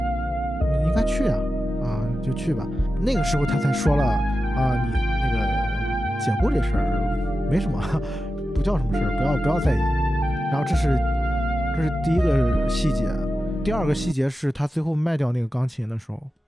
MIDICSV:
0, 0, Header, 1, 5, 480
1, 0, Start_track
1, 0, Key_signature, -2, "major"
1, 0, Tempo, 722892
1, 642, Time_signature, 4, 2, 24, 8
1, 9382, End_track
2, 0, Start_track
2, 0, Title_t, "Soft synth lead"
2, 0, Program_c, 0, 80
2, 0, Note_on_c, 0, 77, 107
2, 403, Note_on_c, 0, 75, 96
2, 413, Note_off_c, 0, 77, 0
2, 1363, Note_off_c, 0, 75, 0
2, 2086, Note_on_c, 0, 77, 105
2, 2566, Note_on_c, 0, 80, 115
2, 2576, Note_off_c, 0, 77, 0
2, 2945, Note_on_c, 0, 79, 107
2, 2954, Note_off_c, 0, 80, 0
2, 3279, Note_off_c, 0, 79, 0
2, 3283, Note_on_c, 0, 79, 115
2, 4246, Note_on_c, 0, 77, 97
2, 4256, Note_off_c, 0, 79, 0
2, 5204, Note_off_c, 0, 77, 0
2, 5930, Note_on_c, 0, 77, 104
2, 6405, Note_on_c, 0, 81, 117
2, 6415, Note_off_c, 0, 77, 0
2, 6787, Note_on_c, 0, 79, 105
2, 6797, Note_off_c, 0, 81, 0
2, 7128, Note_on_c, 0, 77, 106
2, 7138, Note_off_c, 0, 79, 0
2, 8085, Note_off_c, 0, 77, 0
2, 8089, Note_on_c, 0, 75, 92
2, 9019, Note_off_c, 0, 75, 0
2, 9382, End_track
3, 0, Start_track
3, 0, Title_t, "Tine electric piano"
3, 0, Program_c, 1, 4
3, 0, Control_c, 1, 64, 127
3, 0, Note_on_c, 1, 60, 56
3, 0, Note_on_c, 1, 62, 58
3, 0, Note_on_c, 1, 65, 58
3, 0, Note_on_c, 1, 69, 61
3, 0, Note_on_c, 1, 70, 72
3, 368, Note_off_c, 1, 69, 0
3, 373, Note_off_c, 1, 60, 0
3, 384, Note_off_c, 1, 65, 0
3, 389, Note_off_c, 1, 70, 0
3, 398, Note_on_c, 1, 69, 45
3, 400, Note_off_c, 1, 62, 0
3, 403, Note_on_c, 1, 60, 45
3, 408, Note_on_c, 1, 50, 44
3, 414, Note_on_c, 1, 65, 43
3, 419, Note_on_c, 1, 70, 57
3, 629, Note_on_c, 1, 55, 62
3, 630, Note_off_c, 1, 60, 0
3, 638, Note_on_c, 1, 60, 57
3, 640, Note_off_c, 1, 69, 0
3, 645, Note_off_c, 1, 50, 0
3, 648, Note_off_c, 1, 65, 0
3, 649, Note_on_c, 1, 63, 57
3, 650, Note_off_c, 1, 70, 0
3, 652, Control_c, 1, 64, 0
3, 658, Note_on_c, 1, 65, 58
3, 669, Note_on_c, 1, 70, 69
3, 767, Control_c, 1, 64, 127
3, 2289, Note_off_c, 1, 55, 0
3, 2294, Note_off_c, 1, 60, 0
3, 2299, Note_off_c, 1, 63, 0
3, 2304, Note_off_c, 1, 65, 0
3, 2308, Note_on_c, 1, 56, 65
3, 2309, Note_off_c, 1, 70, 0
3, 2318, Note_on_c, 1, 60, 55
3, 2329, Note_on_c, 1, 63, 59
3, 2331, Control_c, 1, 64, 0
3, 2339, Note_on_c, 1, 65, 58
3, 2349, Note_on_c, 1, 70, 71
3, 2463, Control_c, 1, 64, 127
3, 4208, Note_off_c, 1, 56, 0
3, 4214, Note_off_c, 1, 60, 0
3, 4219, Note_off_c, 1, 63, 0
3, 4224, Note_off_c, 1, 65, 0
3, 4229, Note_off_c, 1, 70, 0
3, 4469, Note_on_c, 1, 55, 63
3, 4480, Note_on_c, 1, 62, 60
3, 4489, Note_on_c, 1, 63, 58
3, 4492, Control_c, 1, 64, 0
3, 4500, Note_on_c, 1, 65, 59
3, 4510, Note_on_c, 1, 69, 69
3, 4591, Control_c, 1, 64, 127
3, 5889, Note_off_c, 1, 55, 0
3, 5895, Note_off_c, 1, 62, 0
3, 5899, Note_off_c, 1, 63, 0
3, 5905, Note_off_c, 1, 65, 0
3, 5909, Note_off_c, 1, 69, 0
3, 5916, Note_on_c, 1, 55, 60
3, 5922, Note_on_c, 1, 62, 57
3, 5928, Note_on_c, 1, 63, 55
3, 5930, Control_c, 1, 64, 0
3, 5932, Note_on_c, 1, 65, 57
3, 5936, Note_on_c, 1, 69, 71
3, 6046, Control_c, 1, 64, 127
3, 6380, Note_off_c, 1, 69, 0
3, 6388, Note_on_c, 1, 69, 65
3, 6399, Note_off_c, 1, 55, 0
3, 6399, Note_on_c, 1, 60, 59
3, 6402, Note_off_c, 1, 62, 0
3, 6405, Note_off_c, 1, 63, 0
3, 6407, Note_off_c, 1, 65, 0
3, 6408, Note_on_c, 1, 50, 57
3, 6411, Control_c, 1, 64, 0
3, 6418, Note_on_c, 1, 65, 61
3, 6429, Note_on_c, 1, 70, 71
3, 6531, Control_c, 1, 64, 127
3, 8289, Note_off_c, 1, 69, 0
3, 8294, Note_off_c, 1, 60, 0
3, 8299, Note_off_c, 1, 50, 0
3, 8304, Note_off_c, 1, 65, 0
3, 8306, Note_on_c, 1, 55, 64
3, 8309, Note_off_c, 1, 70, 0
3, 8316, Note_on_c, 1, 60, 58
3, 8326, Note_on_c, 1, 63, 59
3, 8330, Control_c, 1, 64, 0
3, 8336, Note_on_c, 1, 65, 58
3, 8346, Note_on_c, 1, 70, 69
3, 8459, Control_c, 1, 64, 127
3, 9382, Note_off_c, 1, 55, 0
3, 9382, Note_off_c, 1, 60, 0
3, 9382, Note_off_c, 1, 63, 0
3, 9382, Note_off_c, 1, 65, 0
3, 9382, Note_off_c, 1, 70, 0
3, 9382, End_track
4, 0, Start_track
4, 0, Title_t, "Analog synth pad"
4, 0, Program_c, 2, 89
4, 0, Note_on_c, 2, 48, 81
4, 0, Note_on_c, 2, 50, 84
4, 0, Note_on_c, 2, 58, 74
4, 0, Note_on_c, 2, 60, 74
4, 623, Note_off_c, 2, 50, 0
4, 623, Note_off_c, 2, 58, 0
4, 623, Note_off_c, 2, 60, 0
4, 642, Note_on_c, 2, 53, 72
4, 643, Note_on_c, 2, 63, 87
4, 644, Note_on_c, 2, 55, 76
4, 2305, Note_off_c, 2, 53, 0
4, 2306, Note_off_c, 2, 55, 0
4, 2306, Note_off_c, 2, 63, 0
4, 2325, Note_on_c, 2, 58, 74
4, 2326, Note_on_c, 2, 65, 90
4, 2327, Note_on_c, 2, 56, 73
4, 4456, Note_off_c, 2, 48, 0
4, 4462, Note_off_c, 2, 58, 0
4, 4462, Note_off_c, 2, 65, 0
4, 4463, Note_off_c, 2, 56, 0
4, 4484, Note_on_c, 2, 74, 73
4, 4485, Note_on_c, 2, 67, 92
4, 4486, Note_on_c, 2, 51, 80
4, 4486, Note_on_c, 2, 55, 75
4, 6384, Note_off_c, 2, 67, 0
4, 6384, Note_off_c, 2, 74, 0
4, 6385, Note_off_c, 2, 51, 0
4, 6401, Note_on_c, 2, 48, 81
4, 6402, Note_on_c, 2, 50, 93
4, 6404, Note_on_c, 2, 58, 74
4, 8298, Note_off_c, 2, 55, 0
4, 8303, Note_off_c, 2, 48, 0
4, 8303, Note_off_c, 2, 50, 0
4, 8304, Note_off_c, 2, 58, 0
4, 8320, Note_on_c, 2, 53, 78
4, 8321, Note_on_c, 2, 48, 82
4, 8321, Note_on_c, 2, 63, 88
4, 8322, Note_on_c, 2, 55, 74
4, 9382, Note_off_c, 2, 48, 0
4, 9382, Note_off_c, 2, 53, 0
4, 9382, Note_off_c, 2, 55, 0
4, 9382, Note_off_c, 2, 63, 0
4, 9382, End_track
5, 0, Start_track
5, 0, Title_t, "808-style bass"
5, 0, Program_c, 3, 38
5, 0, Note_on_c, 3, 34, 98
5, 377, Note_off_c, 3, 34, 0
5, 405, Note_on_c, 3, 34, 107
5, 634, Note_off_c, 3, 34, 0
5, 646, Note_on_c, 3, 27, 109
5, 1818, Note_off_c, 3, 27, 0
5, 1846, Note_on_c, 3, 27, 102
5, 2305, Note_off_c, 3, 27, 0
5, 2566, Note_on_c, 3, 32, 108
5, 3257, Note_off_c, 3, 32, 0
5, 3285, Note_on_c, 3, 32, 103
5, 4006, Note_on_c, 3, 44, 91
5, 4016, Note_off_c, 3, 32, 0
5, 4232, Note_off_c, 3, 44, 0
5, 4245, Note_on_c, 3, 32, 107
5, 4474, Note_off_c, 3, 32, 0
5, 4484, Note_on_c, 3, 29, 109
5, 5657, Note_off_c, 3, 29, 0
5, 5683, Note_on_c, 3, 29, 102
5, 6376, Note_off_c, 3, 29, 0
5, 6403, Note_on_c, 3, 34, 110
5, 6863, Note_off_c, 3, 34, 0
5, 7122, Note_on_c, 3, 34, 97
5, 8056, Note_off_c, 3, 34, 0
5, 8082, Note_on_c, 3, 34, 110
5, 8312, Note_off_c, 3, 34, 0
5, 8322, Note_on_c, 3, 27, 117
5, 9382, Note_off_c, 3, 27, 0
5, 9382, End_track
0, 0, End_of_file